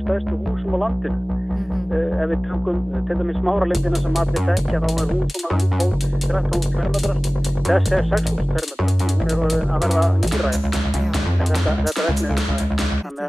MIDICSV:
0, 0, Header, 1, 3, 480
1, 0, Start_track
1, 0, Key_signature, 3, "minor"
1, 0, Tempo, 410959
1, 536, Time_signature, 4, 2, 24, 8
1, 15219, End_track
2, 0, Start_track
2, 0, Title_t, "Wobble bass"
2, 0, Program_c, 0, 39
2, 0, Note_on_c, 0, 37, 85
2, 514, Note_off_c, 0, 37, 0
2, 536, Note_on_c, 0, 35, 89
2, 4354, Note_off_c, 0, 35, 0
2, 4376, Note_on_c, 0, 30, 98
2, 5078, Note_off_c, 0, 30, 0
2, 5096, Note_on_c, 0, 42, 94
2, 5318, Note_off_c, 0, 42, 0
2, 5336, Note_on_c, 0, 30, 96
2, 5446, Note_off_c, 0, 30, 0
2, 5466, Note_on_c, 0, 33, 91
2, 5926, Note_off_c, 0, 33, 0
2, 5946, Note_on_c, 0, 30, 95
2, 6166, Note_off_c, 0, 30, 0
2, 6426, Note_on_c, 0, 42, 97
2, 6886, Note_off_c, 0, 42, 0
2, 6907, Note_on_c, 0, 30, 97
2, 7606, Note_off_c, 0, 30, 0
2, 7626, Note_on_c, 0, 30, 94
2, 7958, Note_off_c, 0, 30, 0
2, 7975, Note_on_c, 0, 30, 95
2, 8198, Note_off_c, 0, 30, 0
2, 8216, Note_on_c, 0, 30, 95
2, 8918, Note_off_c, 0, 30, 0
2, 8935, Note_on_c, 0, 42, 93
2, 9158, Note_off_c, 0, 42, 0
2, 9175, Note_on_c, 0, 30, 96
2, 9286, Note_off_c, 0, 30, 0
2, 9306, Note_on_c, 0, 33, 93
2, 9766, Note_off_c, 0, 33, 0
2, 9786, Note_on_c, 0, 30, 100
2, 10006, Note_off_c, 0, 30, 0
2, 10266, Note_on_c, 0, 42, 98
2, 10726, Note_off_c, 0, 42, 0
2, 10746, Note_on_c, 0, 33, 99
2, 11206, Note_off_c, 0, 33, 0
2, 11226, Note_on_c, 0, 30, 91
2, 11445, Note_off_c, 0, 30, 0
2, 11466, Note_on_c, 0, 42, 95
2, 11925, Note_off_c, 0, 42, 0
2, 11946, Note_on_c, 0, 33, 100
2, 12038, Note_off_c, 0, 33, 0
2, 12055, Note_on_c, 0, 37, 97
2, 12758, Note_off_c, 0, 37, 0
2, 12775, Note_on_c, 0, 37, 94
2, 12998, Note_off_c, 0, 37, 0
2, 13016, Note_on_c, 0, 37, 98
2, 13126, Note_off_c, 0, 37, 0
2, 13146, Note_on_c, 0, 41, 94
2, 13606, Note_off_c, 0, 41, 0
2, 13626, Note_on_c, 0, 37, 99
2, 13846, Note_off_c, 0, 37, 0
2, 14107, Note_on_c, 0, 37, 97
2, 14566, Note_off_c, 0, 37, 0
2, 14587, Note_on_c, 0, 37, 95
2, 15219, Note_off_c, 0, 37, 0
2, 15219, End_track
3, 0, Start_track
3, 0, Title_t, "Drums"
3, 4376, Note_on_c, 9, 42, 80
3, 4493, Note_off_c, 9, 42, 0
3, 4616, Note_on_c, 9, 42, 54
3, 4733, Note_off_c, 9, 42, 0
3, 4856, Note_on_c, 9, 42, 82
3, 4972, Note_off_c, 9, 42, 0
3, 5096, Note_on_c, 9, 42, 53
3, 5212, Note_off_c, 9, 42, 0
3, 5336, Note_on_c, 9, 42, 81
3, 5453, Note_off_c, 9, 42, 0
3, 5707, Note_on_c, 9, 42, 53
3, 5816, Note_off_c, 9, 42, 0
3, 5816, Note_on_c, 9, 42, 81
3, 5933, Note_off_c, 9, 42, 0
3, 6187, Note_on_c, 9, 42, 49
3, 6241, Note_off_c, 9, 42, 0
3, 6241, Note_on_c, 9, 42, 63
3, 6296, Note_off_c, 9, 42, 0
3, 6296, Note_on_c, 9, 42, 81
3, 6413, Note_off_c, 9, 42, 0
3, 6536, Note_on_c, 9, 42, 54
3, 6653, Note_off_c, 9, 42, 0
3, 6776, Note_on_c, 9, 42, 82
3, 6893, Note_off_c, 9, 42, 0
3, 7016, Note_on_c, 9, 42, 56
3, 7133, Note_off_c, 9, 42, 0
3, 7256, Note_on_c, 9, 42, 81
3, 7373, Note_off_c, 9, 42, 0
3, 7627, Note_on_c, 9, 42, 53
3, 7736, Note_off_c, 9, 42, 0
3, 7736, Note_on_c, 9, 42, 82
3, 7852, Note_off_c, 9, 42, 0
3, 8107, Note_on_c, 9, 42, 48
3, 8161, Note_off_c, 9, 42, 0
3, 8161, Note_on_c, 9, 42, 66
3, 8215, Note_off_c, 9, 42, 0
3, 8215, Note_on_c, 9, 42, 82
3, 8332, Note_off_c, 9, 42, 0
3, 8456, Note_on_c, 9, 42, 53
3, 8572, Note_off_c, 9, 42, 0
3, 8695, Note_on_c, 9, 42, 80
3, 8812, Note_off_c, 9, 42, 0
3, 8935, Note_on_c, 9, 42, 54
3, 9052, Note_off_c, 9, 42, 0
3, 9176, Note_on_c, 9, 42, 79
3, 9293, Note_off_c, 9, 42, 0
3, 9547, Note_on_c, 9, 42, 54
3, 9656, Note_off_c, 9, 42, 0
3, 9656, Note_on_c, 9, 42, 82
3, 9772, Note_off_c, 9, 42, 0
3, 10026, Note_on_c, 9, 42, 49
3, 10081, Note_off_c, 9, 42, 0
3, 10081, Note_on_c, 9, 42, 64
3, 10135, Note_off_c, 9, 42, 0
3, 10135, Note_on_c, 9, 42, 77
3, 10252, Note_off_c, 9, 42, 0
3, 10375, Note_on_c, 9, 42, 52
3, 10492, Note_off_c, 9, 42, 0
3, 10506, Note_on_c, 9, 42, 37
3, 10615, Note_off_c, 9, 42, 0
3, 10615, Note_on_c, 9, 42, 77
3, 10731, Note_off_c, 9, 42, 0
3, 10855, Note_on_c, 9, 42, 53
3, 10972, Note_off_c, 9, 42, 0
3, 11095, Note_on_c, 9, 42, 78
3, 11211, Note_off_c, 9, 42, 0
3, 11466, Note_on_c, 9, 42, 52
3, 11575, Note_off_c, 9, 42, 0
3, 11575, Note_on_c, 9, 42, 78
3, 11692, Note_off_c, 9, 42, 0
3, 11706, Note_on_c, 9, 42, 36
3, 11823, Note_off_c, 9, 42, 0
3, 11946, Note_on_c, 9, 42, 47
3, 12001, Note_off_c, 9, 42, 0
3, 12001, Note_on_c, 9, 42, 61
3, 12055, Note_off_c, 9, 42, 0
3, 12055, Note_on_c, 9, 38, 49
3, 12055, Note_on_c, 9, 42, 76
3, 12172, Note_off_c, 9, 38, 0
3, 12172, Note_off_c, 9, 42, 0
3, 12296, Note_on_c, 9, 42, 51
3, 12296, Note_on_c, 9, 82, 54
3, 12412, Note_off_c, 9, 42, 0
3, 12412, Note_off_c, 9, 82, 0
3, 12535, Note_on_c, 9, 38, 51
3, 12535, Note_on_c, 9, 42, 76
3, 12652, Note_off_c, 9, 38, 0
3, 12652, Note_off_c, 9, 42, 0
3, 12776, Note_on_c, 9, 42, 51
3, 12892, Note_off_c, 9, 42, 0
3, 13016, Note_on_c, 9, 38, 54
3, 13016, Note_on_c, 9, 42, 76
3, 13133, Note_off_c, 9, 38, 0
3, 13133, Note_off_c, 9, 42, 0
3, 13387, Note_on_c, 9, 42, 51
3, 13496, Note_off_c, 9, 42, 0
3, 13496, Note_on_c, 9, 38, 55
3, 13496, Note_on_c, 9, 42, 76
3, 13612, Note_off_c, 9, 38, 0
3, 13612, Note_off_c, 9, 42, 0
3, 13867, Note_on_c, 9, 42, 46
3, 13867, Note_on_c, 9, 82, 80
3, 13921, Note_off_c, 9, 42, 0
3, 13921, Note_on_c, 9, 42, 61
3, 13976, Note_off_c, 9, 42, 0
3, 13976, Note_on_c, 9, 38, 60
3, 13976, Note_on_c, 9, 42, 77
3, 13984, Note_off_c, 9, 82, 0
3, 14092, Note_off_c, 9, 38, 0
3, 14092, Note_off_c, 9, 42, 0
3, 14216, Note_on_c, 9, 42, 52
3, 14216, Note_on_c, 9, 82, 55
3, 14333, Note_off_c, 9, 42, 0
3, 14333, Note_off_c, 9, 82, 0
3, 14456, Note_on_c, 9, 38, 63
3, 14456, Note_on_c, 9, 42, 77
3, 14573, Note_off_c, 9, 38, 0
3, 14573, Note_off_c, 9, 42, 0
3, 14696, Note_on_c, 9, 42, 52
3, 14813, Note_off_c, 9, 42, 0
3, 14936, Note_on_c, 9, 38, 67
3, 14936, Note_on_c, 9, 42, 75
3, 15052, Note_off_c, 9, 38, 0
3, 15052, Note_off_c, 9, 42, 0
3, 15219, End_track
0, 0, End_of_file